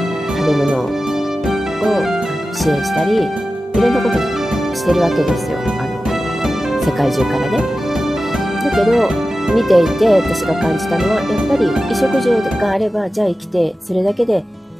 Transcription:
Already playing: harmonium G2 D3, hammered dulcimer D4 G4 A4, hurdy-gurdy E5
0.09 viola da gamba E3, hammered dulcimer E4, hurdy-gurdy E5
0.28 viola da gamba D3, hammered dulcimer D4, hurdy-gurdy D5, riq, frame drum
0.48 hammered dulcimer E4
0.68 riq
0.85 viola da gamba D3, hammered dulcimer D4, hurdy-gurdy D5, frame drum
1.07 riq
1.12 hammered dulcimer F4
1.44 viola da gamba G3, hammered dulcimer G4, hurdy-gurdy G5, riq, frame drum
1.64 viola da gamba E3, hammered dulcimer E4, hurdy-gurdy E5
1.83 viola da gamba G3, hammered dulcimer G4, hurdy-gurdy G5, riq
2.03 viola da gamba F3, hammered dulcimer F4, hurdy-gurdy F5, frame drum
2.22 viola da gamba E3, hammered dulcimer E4, hurdy-gurdy E5, riq
2.41 viola da gamba F3, hammered dulcimer F4, hurdy-gurdy F5
2.56 hurdy-gurdy A5
2.60 viola da gamba G3, hammered dulcimer G4, hurdy-gurdy G5, riq, frame drum
2.66 viola da gamba F3
2.72 viola da gamba G3
2.79 riq
2.97 riq, frame drum
3.17 frame drum
3.36 riq, frame drum
3.55 riq
3.74 harmonium G2 D3, viola da gamba G3, hammered dulcimer G4, riq, frame drum
3.78 hurdy-gurdy G5
3.94 hammered dulcimer F4, frame drum
4.12 viola da gamba E3, riq, frame drum
4.17 hurdy-gurdy E5
4.32 viola da gamba D3, hammered dulcimer D4, riq
4.36 hurdy-gurdy D5
4.41 viola da gamba C3
4.47 viola da gamba D3
4.51 hammered dulcimer D4, riq, frame drum
4.71 viola da gamba C3, hammered dulcimer C4, hurdy-gurdy C5, frame drum
4.89 viola da gamba D3, hammered dulcimer D4, riq, frame drum
4.93 hurdy-gurdy D5
5.08 viola da gamba C3, hammered dulcimer C4, hurdy-gurdy C5, frame drum
5.28 viola da gamba B2, hammered dulcimer B3, hurdy-gurdy B4, riq, frame drum
5.48 viola da gamba B2, hammered dulcimer B3, hurdy-gurdy B4, riq
5.65 riq, frame drum
5.87 frame drum
6.04 viola da gamba E3, hammered dulcimer E4, hurdy-gurdy E5, riq, frame drum
6.22 viola da gamba E3, hammered dulcimer E4, frame drum
6.41 viola da gamba D3, hammered dulcimer D4, hurdy-gurdy D5, riq, frame drum
6.60 viola da gamba C3, hammered dulcimer C4, riq
6.65 hurdy-gurdy C5
6.79 viola da gamba B2, hammered dulcimer B3, hurdy-gurdy B4, riq, frame drum
6.99 viola da gamba D3, hammered dulcimer D4, frame drum
7.03 hurdy-gurdy D5
7.19 viola da gamba B2, hammered dulcimer B3, hurdy-gurdy B4, riq, frame drum
7.39 viola da gamba B2, frame drum
7.58 hammered dulcimer C4, hurdy-gurdy C5, riq, frame drum
7.77 viola da gamba D3, hammered dulcimer D4, hurdy-gurdy D5, riq
7.95 hammered dulcimer D4, riq, frame drum
8.15 viola da gamba E3, hammered dulcimer E4, hurdy-gurdy E5
8.34 harmonium G2 D3, viola da gamba G3, hammered dulcimer G4, hurdy-gurdy G5, riq, frame drum
8.53 hammered dulcimer G4, frame drum
8.72 viola da gamba F3, hammered dulcimer F4, hurdy-gurdy F5, riq, frame drum
8.90 viola da gamba E3, hammered dulcimer E4, hurdy-gurdy E5, riq
9.09 viola da gamba D3, hammered dulcimer D4, hurdy-gurdy D5, riq, frame drum
9.29 viola da gamba E3, hammered dulcimer E4, hurdy-gurdy E5, frame drum
9.47 viola da gamba C3, hammered dulcimer C4, hurdy-gurdy C5, riq, frame drum
9.66 viola da gamba C3, frame drum
9.85 viola da gamba D3, hammered dulcimer D4, hurdy-gurdy D5, riq, frame drum
10.05 viola da gamba E3, hammered dulcimer E4, hurdy-gurdy E5, riq
10.19 hammered dulcimer E4
10.24 viola da gamba E3, frame drum
10.32 hammered dulcimer E4
10.43 viola da gamba F3, hammered dulcimer F4, hurdy-gurdy F5, frame drum
10.61 viola da gamba G3, hammered dulcimer G4, hurdy-gurdy G5, riq, frame drum
10.81 frame drum
10.99 hammered dulcimer E4, hurdy-gurdy E5, riq, frame drum
11.19 viola da gamba D3, hammered dulcimer D4, hurdy-gurdy D5, riq
11.38 hammered dulcimer E4, riq, frame drum
11.55 hammered dulcimer F4, hurdy-gurdy F5, frame drum
11.61 hurdy-gurdy G5
11.66 hammered dulcimer F4, hurdy-gurdy F5
11.75 viola da gamba G3, hammered dulcimer G4, hurdy-gurdy G5, riq, frame drum
11.81 hurdy-gurdy A5
11.88 viola da gamba G3, hammered dulcimer G4, hurdy-gurdy G5
12.13 riq
12.51 riq, frame drum

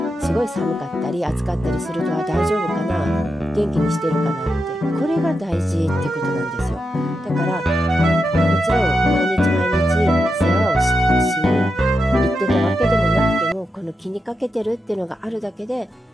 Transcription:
0.03 accordion D4
0.21 picked electric bass E2, accordion C#4
0.55 hollow-body jazz guitar G3 B3 E4 F#4, accordion B3
0.93 hollow-body jazz guitar G3 B3 E4 F#4
1.28 picked electric bass B1
1.63 hollow-body jazz guitar F#3 B3 D4 F#4, accordion D4
1.84 accordion E4
1.99 hollow-body jazz guitar F#3 B3 D4 F#4, accordion F#4
2.06 accordion E4
2.17 accordion F#4
2.34 picked electric bass E2, accordion G#4
2.68 hollow-body jazz guitar F#3 G#3 B3 E4, accordion E4
2.90 picked electric bass F#2
3.05 picked electric bass E2, hollow-body jazz guitar F#3 G#3 B3 E4
3.25 picked electric bass D2
3.40 picked electric bass D2
3.75 hollow-body jazz guitar E3 F#3 A3 D4, accordion A4
4.10 hollow-body jazz guitar E3 F#3 A3 D4
4.46 picked electric bass C#2, accordion G4
4.81 hollow-body jazz guitar E3 G3 B3 C#4, accordion G4
4.91 accordion A4
4.97 accordion G4
5.16 hollow-body jazz guitar E3 G3 B3 C#4
5.52 picked electric bass F#2
5.88 hollow-body jazz guitar C#3 F#3 A#3 C#4, accordion A#4
5.96 accordion B4
6.04 accordion A#4
6.22 hollow-body jazz guitar C#3 F#3 A#3 C#4
6.59 picked electric bass B1, accordion B3
6.66 accordion A3
6.75 accordion B3
6.94 hollow-body jazz guitar D3 F#3 B3 C#4
7.29 hollow-body jazz guitar D3 F#3 B3 C#4
7.34 accordion B4
7.66 picked electric bass E2, accordion D5
7.89 accordion F#5
7.99 hollow-body jazz guitar E3 G3 B3 D4
8.03 accordion E5
8.23 accordion D5
8.33 picked electric bass F#2, hollow-body jazz guitar E3 G3 B3 D4, accordion E5
8.70 picked electric bass B1, accordion F#5
9.04 hollow-body jazz guitar F#3 A3 B3 D4
9.38 picked electric bass F#2, hollow-body jazz guitar F#3 A3 B3 D4, accordion B4
9.72 picked electric bass E2, accordion D5
9.90 accordion F#5
10.06 hollow-body jazz guitar G3 B3 D4 E4, accordion E5
10.25 accordion D5
10.40 picked electric bass F#2, hollow-body jazz guitar G3 B3 D4 E4, accordion E5
10.75 picked electric bass B1, accordion F#5
11.09 hollow-body jazz guitar F#3 B3 D#4 F#4
11.44 picked electric bass G2, hollow-body jazz guitar F#3 B3 D#4 F#4, accordion B4
11.78 picked electric bass C2, accordion C5
11.99 accordion E5
12.12 hollow-body jazz guitar B3 C4 E4 G4, accordion D5
12.34 accordion C5
12.48 picked electric bass G2, hollow-body jazz guitar B3 C4 E4 G4, accordion D5
12.83 picked electric bass A1, accordion E5
13.17 hollow-body jazz guitar A3 C#4 E4 A4

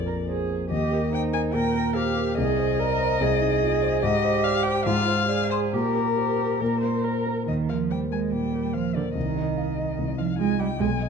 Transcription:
Already playing: grand piano A#1 F2 A#4 C5, violin D5
0.06 grand piano A#4, cello A#4
0.27 cello G#4, grand piano C5
0.49 grand piano A#4
0.71 grand piano D#2, cello G4, violin D#5
0.92 grand piano A#4
1.12 cello D#4, grand piano C5, violin G5
1.33 grand piano A#4, violin G#5
1.53 grand piano A#2, cello A#4, violin G5
1.95 cello G4, grand piano C5, violin F5
2.17 grand piano A#4
2.37 grand piano C2, cello G#4, violin D#5
2.58 grand piano C5
2.79 cello A#4, grand piano D5
3.00 grand piano C5
3.20 grand piano C2, cello G#4
3.41 grand piano D#4
3.62 grand piano F4
3.83 grand piano C5
4.03 grand piano G#2, cello G4, violin D#5
4.24 grand piano C5
4.44 grand piano D5, violin F5
4.63 grand piano C5, violin G5
4.85 grand piano G#2, cello F4, violin F5
5.07 grand piano C5
5.28 cello G#4, grand piano D5
5.51 violin C5, grand piano C5
5.73 grand piano A#2, cello G4, violin A#4
5.95 grand piano A#4
6.15 cello G4, grand piano C5
6.60 grand piano A#2, cello A#4
6.81 grand piano A#4, cello C5
7.04 cello A#4, grand piano C5
7.48 grand piano D#2, cello D#3, violin D#5
7.69 cello F3, grand piano A#4, violin F5
7.90 cello G3, grand piano C5, violin G5
8.11 cello G#3, grand piano A#4, violin G#5
8.32 grand piano A#2, cello G3, violin G5
8.53 grand piano A#4
8.74 cello F3, grand piano C5, violin F5
8.95 cello D3, grand piano A#4, violin D5
9.15 grand piano C2, cello D#3, violin D#5
9.36 grand piano D#5
9.57 grand piano F5
9.78 grand piano D#5
9.98 grand piano C2
10.18 cello F3, grand piano D#4, violin F5
10.39 cello G#3, grand piano F4, violin G#5
10.59 cello G3, grand piano D#5, violin G5
10.79 grand piano B1, cello G#3, violin G#5
11.01 grand piano D#5

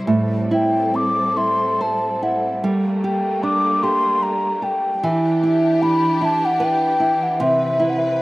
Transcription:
Already playing: string section G3, nylon-string guitar C4 E4 C5
0.05 nylon-string guitar A2, string section C4 A4
0.51 nylon-string guitar E4, flute G5
0.94 nylon-string guitar C4, flute D6
1.37 nylon-string guitar E4, flute C6
1.81 nylon-string guitar C5, flute A5
2.23 nylon-string guitar E4, flute F#5
2.63 nylon-string guitar G3, string section A3 A#3
3.04 nylon-string guitar G4, flute G5
3.43 nylon-string guitar D4, flute D6
3.83 nylon-string guitar G4, flute C6
4.23 flute A#5
4.62 nylon-string guitar G4, flute G5
4.99 string section E3 D4 G4
5.03 nylon-string guitar E3
5.43 nylon-string guitar E4, flute E5
5.82 nylon-string guitar D4, flute B5
6.21 nylon-string guitar E4, flute A5
6.45 flute F#5
6.60 nylon-string guitar B4
6.65 flute G5
7.00 nylon-string guitar E4
7.23 flute F#5
7.37 nylon-string guitar C3, string section C4 B4
7.43 flute E5
7.79 nylon-string guitar E4
7.90 flute F#5
7.98 flute E5

